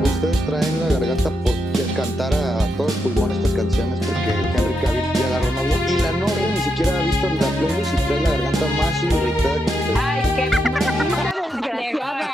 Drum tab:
HH |x-x-x-x-x-x-x-x-|x-x-x-x-x-x-----|x-x-x-xxx-x-x-x-|x-x-x-xxx-x-x-x-|
SD |----o-------o---|----o-------o---|----o-------o---|----o--o----o---|
T1 |----------------|-------------o--|----------------|----------------|
T2 |----------------|--------------o-|----------------|----------------|
FT |----------------|---------------o|----------------|----------------|
BD |o-o---o-o-o-----|o-o---o-o-o-----|o-o---o-o-o-----|o-o-----o-o---o-|

HH |x-x-xxx-x-x-x-x-|
SD |----o-------o---|
T1 |----------------|
T2 |----------------|
FT |----------------|
BD |o-o---o-o-o-----|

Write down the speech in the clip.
ustedes traen la garganta por cantar a todo pulmón estas canciones porque el Henry Cavill ya agarró novia y la novia Sí. ni siquiera ha visto la playlist y trae la garganta más irritada que ustedes. Ay, qué Maldita desgraciada.